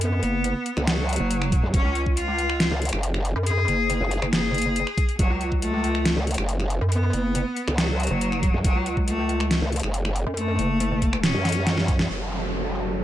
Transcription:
Already playing: F#2
0.01 B3, closed hi-hat
0.23 F#1, closed hi-hat
0.44 closed hi-hat
0.66 closed hi-hat
0.77 C#2, finger snap
0.87 F#3, snare, closed hi-hat
1.09 closed hi-hat
1.13 closed hi-hat
1.16 F#1, closed hi-hat
1.31 closed hi-hat
1.42 finger snap
1.52 kick, closed hi-hat
1.63 F#2
1.74 F#1 C#4, kick, closed hi-hat
1.85 C#2
1.95 closed hi-hat
2.06 kick
2.17 F4, closed hi-hat
2.39 closed hi-hat
2.50 finger snap
2.60 snare, closed hi-hat
2.71 C#2
2.82 closed hi-hat
2.85 closed hi-hat
2.89 F#1, finger snap, closed hi-hat
3.03 closed hi-hat
3.14 finger snap
3.25 closed hi-hat
3.36 F#2
3.46 G#4, closed hi-hat
3.68 F#1, closed hi-hat
3.90 closed hi-hat
4.01 F#1
4.11 closed hi-hat
4.22 F#1, finger snap
4.33 G#4, snare, closed hi-hat
4.54 closed hi-hat
4.58 closed hi-hat
4.62 closed hi-hat
4.76 closed hi-hat
4.87 finger snap
4.98 kick, closed hi-hat
5.09 closed hi-hat
5.19 F#1 F#3, kick, closed hi-hat
5.30 C#2
5.41 closed hi-hat
5.52 kick
5.62 A3, closed hi-hat
5.84 closed hi-hat
5.95 finger snap
6.05 snare, closed hi-hat
6.16 C#2
6.27 closed hi-hat
6.31 closed hi-hat
6.34 F#1, finger snap, closed hi-hat
6.49 closed hi-hat
6.60 finger snap
6.70 closed hi-hat
6.81 F#2
6.92 B3, closed hi-hat
7.13 F#1, closed hi-hat
7.35 closed hi-hat
7.57 closed hi-hat
7.68 C#2, finger snap
7.78 F#3, snare, closed hi-hat
8.00 closed hi-hat
8.03 closed hi-hat
8.07 F#1, closed hi-hat
8.21 closed hi-hat
8.32 finger snap
8.43 kick, closed hi-hat
8.54 F#2
8.64 F#1 F#3, kick, closed hi-hat
8.76 C#2
8.86 closed hi-hat
8.97 kick
9.07 A3, closed hi-hat
9.29 closed hi-hat
9.40 finger snap
9.51 snare, closed hi-hat
9.62 C#2
9.72 closed hi-hat
9.76 closed hi-hat
9.80 F#1, finger snap, closed hi-hat
9.94 closed hi-hat
10.05 finger snap
10.16 closed hi-hat
10.27 F#2
10.37 A3, closed hi-hat
10.59 F#1, closed hi-hat
10.80 closed hi-hat
10.91 F#1
11.02 kick, closed hi-hat
11.13 finger snap
11.23 C#4, snare, closed hi-hat
11.35 F#2
11.45 snare, closed hi-hat
11.49 closed hi-hat
11.52 closed hi-hat
11.67 snare, closed hi-hat
11.78 snare
11.88 kick, closed hi-hat
11.99 snare
12.10 F#1 F#3 C#4 A4, downlifter
12.41 A4
12.68 F#5

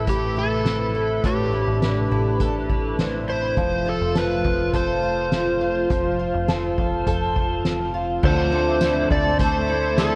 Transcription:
Already playing: A2 C3 A3 E4 B4
0.07 A1 G4 B4, kick, closed hi-hat
0.37 E4 A4
0.66 C4, snare, closed hi-hat
0.95 E4
1.24 A1 A2 D4 G4, kick, closed hi-hat
1.53 E4
1.67 A1
1.82 B4, snare, closed hi-hat
2.11 A1 E4
2.40 A1 A4, kick, closed hi-hat
2.70 E4, kick
2.99 C4, snare, closed hi-hat
3.28 E4 C5
3.57 F1 F3 F4, kick, closed hi-hat
3.86 F4 A4
4.01 F1
4.15 A4 B4, snare, closed hi-hat
4.44 F1 F4, kick
4.74 F1 A4 C5, kick, closed hi-hat
5.03 F4
5.32 C4, snare, closed hi-hat
5.61 F4
5.90 F1 F3, kick, closed hi-hat
6.19 F4
6.34 F1
6.48 A4, snare, closed hi-hat
6.78 F1 F4, kick
7.07 F1 A4, kick, closed hi-hat
7.36 F4, kick
7.65 C4, snare, closed hi-hat
7.94 F4
8.22 D2 D3 F3 A3 C4 E4 A4 C5 D5 E5 D6, kick, crash
8.51 C4 E4 A4
8.56 A3
8.80 D3 F3 A3 C4 E4 A4, snare, closed hi-hat, tambourine
9.09 D2 C4 E4 A4 D5, kick
9.14 A3
9.38 A3 C4 E4 C5, kick, closed hi-hat
9.43 A4
9.67 C4 E4 A4
9.72 A3
9.97 D3 F3 A3 C4 E4 A4, snare, closed hi-hat, tambourine

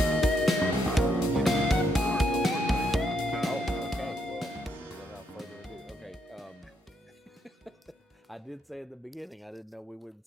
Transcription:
Already playing: D#3 D#4 F#4 G#4 A#4 D#5
0.00 D#2
0.22 D#4 F#4 A#4, kick, closed hi-hat
0.37 closed hi-hat
0.48 snare, closed hi-hat, tambourine
0.61 F#2
0.72 C2, open hi-hat
0.85 B1
0.96 A#1 A#2 C4 F4 A#4, kick, closed hi-hat
1.02 C#4
1.22 closed hi-hat
1.35 C#2 C#4 F4 A#4
1.46 C#2 F5, snare, closed hi-hat, tambourine
1.70 G#1 C#4 F4 A#4 F#5, kick, closed hi-hat
1.95 A#1 G#5, kick, closed hi-hat
2.20 B3 F4 A#4, kick, closed hi-hat
2.25 C#4
2.34 closed hi-hat
2.45 G#5, snare, closed hi-hat, tambourine
2.69 B1, kick, open hi-hat
2.94 A#1 A#2 C#4 F4 A#4 F5, kick, closed hi-hat
3.19 closed hi-hat
3.31 A#2 C#4 F4 A#4
3.43 snare, closed hi-hat, tambourine
3.67 A#1 C#4 F4 A#4 F5, kick, closed hi-hat
3.82 closed hi-hat
3.92 A#1, kick, closed hi-hat
4.17 C#4 F4 A#4, closed hi-hat
4.41 snare, closed hi-hat, tambourine
4.55 C#2
4.65 D#2 D#3 D#4 F#4 A#4, kick, crash
4.80 E2
4.90 D#2, closed hi-hat
5.15 closed hi-hat
5.28 F#2 D#4 F#4 A#4
5.39 F#2 D#5, snare, closed hi-hat, tambourine
5.64 C#2 D#4 F#4 A#4 F5, kick, closed hi-hat
5.78 closed hi-hat
5.89 D#2 D#5, kick, closed hi-hat
6.14 D#4 F#4 A#4, kick, closed hi-hat
6.27 closed hi-hat
6.38 snare, closed hi-hat, tambourine
6.63 A1 C#5, kick, open hi-hat
6.87 G#1 G#2 G#3 B3 D#4 F#4 B4, kick, closed hi-hat
7.12 closed hi-hat
7.25 G#2 G#3 B3 D#4 F#4 B4
7.36 snare, closed hi-hat, tambourine
7.61 G#1 G#3 B3 D#4 F#4 A#5, kick, closed hi-hat
7.86 kick, closed hi-hat
7.99 G#2
8.10 G#1 G#3 B3 D#4 F#4 B4, kick, closed hi-hat
8.24 B1, closed hi-hat
8.35 snare
8.48 G#1
8.60 G#2, mid tom
8.73 floor tom

